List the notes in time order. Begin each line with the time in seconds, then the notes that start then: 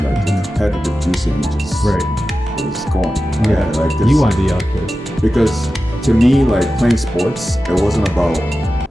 Already playing: D3 F3 A3 C4 D4 E4 F4 G4 C5 F5
0.00 A4
0.16 cajon slap
0.27 D4, claves, shaker
0.44 cajon slap, shaker
0.56 D2, kick, shaker
0.73 E4
0.84 D3 F3 A3 C4 G4, shaker
1.02 cajon slap, shaker
1.14 A1 F4, finger snap, kick, shaker
1.30 D4
1.42 D2 D3 F3 A3 C4 E4 A5, shaker
1.60 claves, shaker
1.70 D2 B2 E3 G3 B3 D4 E4 B5, kick, shaker
1.88 cajon slap
2.00 A4, cajon slap, shaker
2.17 A1 A3, cajon bass, shaker
2.29 A4 G#5, finger snap, kick
2.34 D4
2.40 A5
2.46 G4, cajon slap
2.58 D4, claves, shaker
2.64 B4
2.75 cajon slap, shaker
2.87 G5, kick, shaker
3.04 E4, finger snap
3.15 D2 B2 E3 G3 B3 A4, shaker
3.33 cajon bass, shaker
3.44 E4 A5, finger snap, kick, shaker
3.61 D4, cajon bass
3.73 D2 B2 E3 G3 B3 E4 B5, shaker
3.90 claves, shaker
4.01 B2 E3 G3 B3 D4 E4, kick, shaker
4.19 cajon slap
4.31 A4, finger snap, cajon slap, shaker
4.48 A1 A3, cajon bass, shaker
4.60 A4, finger snap, kick, shaker
4.77 cajon slap
4.88 D4, claves, shaker
5.06 cajon slap, shaker
5.17 D2, kick, shaker
5.34 E4
5.45 B2 E3 G3 B3 A4, shaker
5.64 cajon slap, shaker
5.75 A1 E4, finger snap, kick, shaker
5.92 D4
6.02 D2 B2 E3 G3 B3 E4, shaker
6.21 claves, shaker
6.31 D2 B2 E3 G3 B3 D4 G5, kick, shaker
6.35 E4
6.41 A5
6.49 G5, cajon slap
6.58 A4, cajon slap
6.62 shaker
6.79 A1 A3, cajon bass, shaker
6.90 A4, finger snap, kick, shaker
7.07 cajon slap
7.19 D4 E5, claves, shaker
7.36 cajon slap, shaker
7.48 kick, shaker
7.65 E4, finger snap
7.76 D2 B2 E3 G3 B3 A4, shaker
7.94 cajon bass, shaker
8.05 E4 E5, finger snap, kick, shaker
8.16 F5
8.23 D4, cajon bass
8.33 D2 B2 E3 G3 B3 E4, shaker
8.52 claves, shaker
8.62 B2 E3 G3 B3 D4 G5, kick, shaker
8.66 E4
8.81 cajon slap